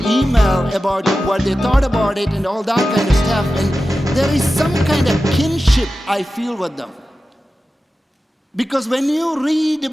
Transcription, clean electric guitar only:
0.03 C4 G4 A4 D#5
0.22 muted clean electric guitar stroke
0.36 C4 G4 A4 D#5
0.89 muted clean electric guitar stroke
1.04 C4 G4 A4 D#5
1.39 muted clean electric guitar stroke
1.59 C4 G4 A4 D#5
1.74 muted clean electric guitar stroke
1.92 C4 G4 A4 D#5
2.26 muted clean electric guitar stroke
2.61 muted clean electric guitar stroke
2.75 C4 G4 A4 D#5
2.95 muted clean electric guitar stroke
3.09 C4 G4 A4
3.14 D#5

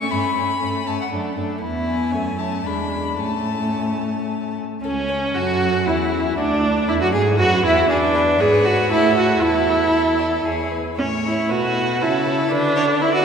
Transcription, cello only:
0.12 G2
0.37 G2
0.63 G2
0.88 G2
1.13 F#2
1.38 F#2
1.62 E2
2.13 F#2
2.66 E2
3.20 A2
4.84 C#2
5.35 F#2
5.87 E2
6.39 D2
6.89 E2
7.02 F#2
7.14 G#2
7.39 F#2
7.65 E2
7.90 E2
8.40 G#2
8.91 A2
9.42 E2
10.45 E2
10.99 A2
11.51 B2
12.01 C#3
12.52 D3

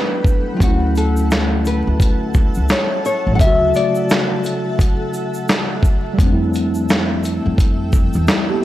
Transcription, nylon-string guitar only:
0.57 F4
0.63 F#4
0.97 A4
1.67 B4
2.71 C#5
3.06 C#5
3.35 F#5
3.41 E5
3.76 D5

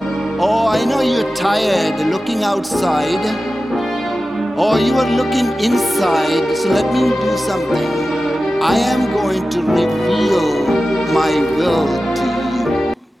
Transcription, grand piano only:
Already playing: G1 G2 A#3 C#4 D#4 G4 A#4
0.72 G#1 G#2 G#3 C4 D#4 G4 C5
1.72 G#3 C4 D#4 G#4 G5
2.71 A#1 A#2 A#3 C4 D4 F4 G#4
3.70 A#3 C4 D4 F4 G#4
4.71 D#2 D#3 A#3 D4 F4 G4
5.70 A#3 D4 F4 G4
6.70 C2 C3 A#3 C4 D#4 F4 D5
6.79 G4
7.69 D#3 A#3 C4 F4 D5
8.68 C2 C3 G#3 A#3 C4 D#4 G4
9.67 A1 A2 A3 B3 D#4 F#4 A4
9.74 C4
10.66 A#1 A#2 G3 A#3 D#4 G4 A#4
11.66 A#1 A#2 C4 D#4 F4 G#4 A#4
12.64 D#2 D#3 A#3 D4 F4 G4 A#4

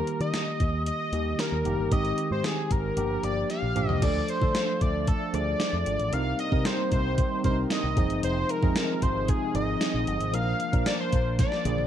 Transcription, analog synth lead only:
Already playing: A#4
0.21 D#5
0.87 D#5
1.40 A#4
1.92 D#5
2.32 C5
2.45 G#4
2.72 A#4
3.24 D5
3.51 F5
3.90 D#5
4.03 D5
4.29 C5
4.82 D5
5.08 A4
5.34 D5
6.13 F5
6.39 D#5
6.66 C5
6.93 C5
7.45 C5
7.71 D#5
8.24 C5
8.50 A#4
9.03 C5
9.29 G#4
9.55 D#5
10.34 F5
10.87 D5
11.00 C5
11.40 D5

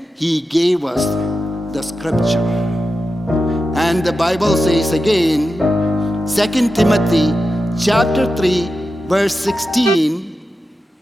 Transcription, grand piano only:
0.95 G#1 G#2 C4 D#4 G#4 D#5
2.11 A#1 A#2 A#3 F4 G#4 C5
2.19 D5
3.27 D#2 D#3 A#3 D#4 F4 D#5
3.35 F#4
4.44 D#2 D#3 A#3 D#4 G4 C#5
5.60 G#1 G#2 C4 D#4 G#4 D#5
6.77 A#1 A#2 A#3 F4 G#4 C#5
6.85 D5
7.93 D#2 D#3 A#3 D#4 G4 D#5
9.48 A#5
9.68 G5
9.88 F5

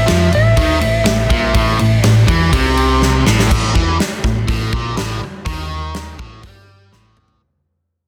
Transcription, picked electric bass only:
0.10 F2
0.36 A1
0.58 D#2
0.84 A1
1.07 A1
1.30 A#1
1.55 A1
1.82 A1
2.04 A1
2.28 E2
2.53 C2
3.27 A1
3.51 A1
3.75 E2
4.24 A1
4.48 A1
4.73 A#1
4.99 A1
5.46 D#2
6.19 A1
6.44 G2
6.93 A1

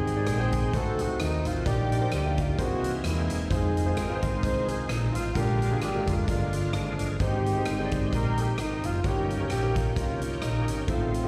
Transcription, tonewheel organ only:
Already playing: D#3 G#3 C4 G5
0.74 A3 B3 F#4
0.79 C4
1.65 G3 A#3 G4 D5
2.57 D#3 A#3 C4 G#4
2.63 E3
3.51 D#3 G#3 C4 E4
3.57 F4
5.36 D3 G#3 A#3 F4
7.20 D#3 G#3 C4 G4
9.03 D#3 A#3 C#4 F#4
9.10 G4
10.88 D#3 A3 C4 E4
10.94 F4

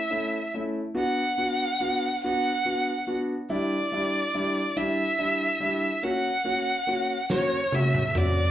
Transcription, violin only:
Already playing: E5
0.99 F#5
2.23 F#5
3.51 D5
4.77 E5
6.02 F#5
7.31 C#5
7.75 E5
8.09 E5
8.17 D5

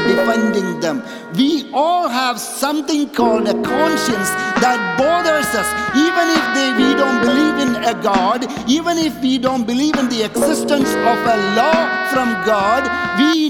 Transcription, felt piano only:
0.05 A#3 F4
0.09 G#4 B4
0.18 C#5
3.18 A#3 F4
3.22 G#4 A#4
3.63 G#3 D#4
3.67 F#4 B4
6.75 G#3 D#4
6.80 F#4 A#4
7.21 A#3 F4
7.25 G#4 C#5
10.35 A#3 F4
10.40 G#4 C#5
10.79 G#3 D#4
10.83 F#4 A#4
10.92 B4

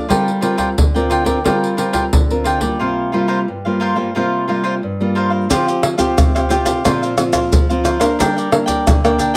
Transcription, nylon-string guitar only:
0.09 G3 C4 F4 A#4
0.42 C4 F4 A#4
0.77 D3
0.95 C4 F4 A#4
1.25 C4 F4 A#4
1.45 G3 C4 F4 A#4
1.78 C4 F4 A#4
2.13 D3
2.30 C4 F4 A#4
2.61 G3 A#3 F4
2.81 C3
3.13 G3 A#3 F4
3.48 G2
3.66 G3 A#3 F4
3.96 G3 A#3 F4
4.16 C3 G3 A#3 F4
4.48 G3 A#3 F4
4.83 G2
5.00 G3 A#3 F4
5.50 F3 C4 F4 G4
5.98 C4 F4 G4
6.17 C3
6.50 C4 F4 G4
6.85 A#2 F3 C4 F4
7.17 F3 C4 F4
7.52 F3
7.70 F3 C4 F4
8.00 A#3 D4 A#4
8.19 G3
8.51 A#3 D4 A#4
8.87 D3
9.04 A#3 D4 A#4

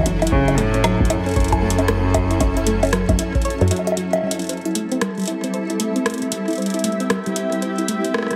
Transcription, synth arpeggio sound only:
0.06 F#3
0.22 E4
0.32 C#5
0.48 E4
0.58 A3
0.74 C#4
0.84 F#3
1.00 F#3
1.10 E4
1.26 C#4
1.36 C#5
1.52 E4
1.62 A3
1.78 C#4
1.88 A3
2.04 F#3
2.14 F#3
2.31 E4
2.40 C#5
2.57 E4
2.67 A3
2.83 C#4
2.93 F#3
3.09 F#3
3.19 E4
3.35 C#4
3.45 C#5
3.61 F#3
3.71 F#3
3.87 F#3
3.97 F#3
4.13 F#3
4.23 G3
4.39 E4
4.49 C5
4.65 E4
4.75 A3
4.92 C4
5.01 G3
5.18 G3
5.27 E4
5.44 C4
5.54 C5
5.70 E4
5.80 A3
5.96 C4
6.06 A3
6.22 G3
6.32 G3
6.48 E4
6.58 C5
6.74 E4
6.84 A3
7.00 C4
7.10 G3
7.26 G3
7.36 E4
7.52 C4
7.62 C5
7.78 E4
7.88 A3
8.05 C4
8.14 A3
8.31 G3

